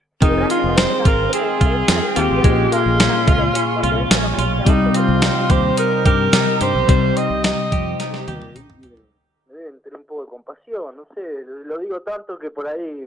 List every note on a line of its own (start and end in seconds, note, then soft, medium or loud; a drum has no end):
0.21 0.43 F1 medium
0.21 2.44 D#3 medium
0.21 2.12 C4 medium
0.21 2.12 D#4 medium
0.21 0.49 D#4 medium
0.21 2.13 F4 medium
0.21 2.13 G#4 medium
0.21 kick medium
0.21 closed hi-hat medium
0.50 2.44 G#3 soft
0.50 0.76 F4 medium
0.50 closed hi-hat medium
0.64 0.85 F1 medium
0.78 1.32 C4 medium
0.78 1.04 C5 loud
0.78 snare loud
0.78 closed hi-hat medium
1.05 1.26 G#1 medium
1.05 1.60 F4 medium
1.05 1.32 A#4 medium
1.05 kick medium
1.05 closed hi-hat medium
1.33 1.88 C4 medium
1.33 2.19 G#4 medium
1.33 closed hi-hat medium
1.61 1.82 C2 medium
1.61 2.16 F4 medium
1.61 kick medium
1.61 closed hi-hat medium
1.88 1.99 F2 medium
1.88 2.50 C4 medium
1.88 snare loud
1.88 closed hi-hat medium
2.16 2.27 D#2 medium
2.16 2.44 C4 soft
2.16 2.44 D#4 soft
2.16 3.27 F4 medium
2.16 2.43 F4 soft
2.16 2.74 G4 medium
2.16 2.44 G#4 soft
2.16 closed hi-hat medium
2.30 2.41 A1 medium
2.43 2.65 A#1 loud
2.43 3.23 A#2 medium
2.43 2.71 G#3 medium
2.43 4.62 A#3 medium
2.43 4.62 C#4 medium
2.43 4.63 F4 medium
2.43 4.63 G#4 medium
2.43 kick medium
2.43 closed hi-hat medium
2.72 4.72 G#3 medium
2.72 4.39 F4 medium
2.72 closed hi-hat medium
2.86 3.07 A#1 medium
3.00 3.54 C#4 medium
3.00 snare loud
3.00 closed hi-hat medium
3.28 3.48 C#2 medium
3.28 3.82 F4 medium
3.28 kick medium
3.28 closed hi-hat medium
3.55 4.10 C#4 medium
3.55 closed hi-hat medium
3.83 4.04 C2 medium
3.83 4.37 F4 medium
3.83 closed hi-hat medium
4.11 4.32 A#1 medium
4.11 4.72 C#4 medium
4.11 snare loud
4.11 closed hi-hat loud
4.38 4.59 B1 medium
4.38 4.72 F4 medium
4.38 closed hi-hat medium
4.65 4.87 C2 medium
4.65 5.46 C3 medium
4.65 6.84 G3 medium
4.65 6.89 G3 medium
4.65 6.84 C4 medium
4.65 6.85 D#4 medium
4.65 4.98 D#4 medium
4.65 6.85 G4 medium
4.65 kick medium
4.65 closed hi-hat medium
4.94 7.17 C4 medium
4.94 5.53 F4 medium
4.94 closed hi-hat medium
5.08 5.29 C2 loud
5.22 5.77 D#4 medium
5.22 snare loud
5.22 closed hi-hat medium
5.50 5.71 D#2 medium
5.50 6.05 G4 medium
5.50 5.78 C5 medium
5.50 kick medium
5.50 closed hi-hat medium
5.77 6.33 D#4 medium
5.77 6.04 A#4 medium
5.77 closed hi-hat medium
6.06 6.26 G2 medium
6.06 6.61 G4 medium
6.06 6.58 A#4 medium
6.06 kick medium
6.06 closed hi-hat medium
6.33 6.43 C3 loud
6.33 7.44 D#4 medium
6.33 snare loud
6.33 closed hi-hat medium
6.61 6.71 G2 medium
6.61 7.72 G4 medium
6.61 6.88 C5 medium
6.61 closed hi-hat medium
6.75 6.85 B1 medium
6.88 7.10 C2 medium
6.88 7.68 C3 medium
6.88 9.06 G3 medium
6.88 9.67 G3 medium
6.88 9.07 C4 medium
6.88 9.07 D#4 medium
6.88 9.08 G4 medium
6.88 7.19 C5 loud
6.88 kick medium
6.88 closed hi-hat medium
7.17 9.67 C4 medium
7.17 7.45 D#5 loud
7.17 closed hi-hat medium
7.30 7.51 C2 medium
7.44 7.99 D#4 medium
7.44 7.97 D#5 medium
7.44 snare loud
7.44 closed hi-hat medium
7.72 7.93 F2 medium
7.72 8.28 G4 medium
7.72 kick medium
7.72 closed hi-hat medium
8.00 8.56 D#4 medium
8.00 snare medium
8.00 closed hi-hat medium
8.14 snare soft
8.27 8.48 D#2 medium
8.27 8.83 G4 medium
8.27 closed hi-hat medium
8.27 high tom medium
8.42 high tom medium
8.55 8.76 C2 medium
8.55 9.67 D#4 medium
8.55 closed hi-hat medium
8.55 mid tom medium
8.70 mid tom medium
8.83 9.04 B1 medium
8.83 9.67 G4 medium
8.83 closed hi-hat medium
8.83 floor tom medium
8.97 floor tom medium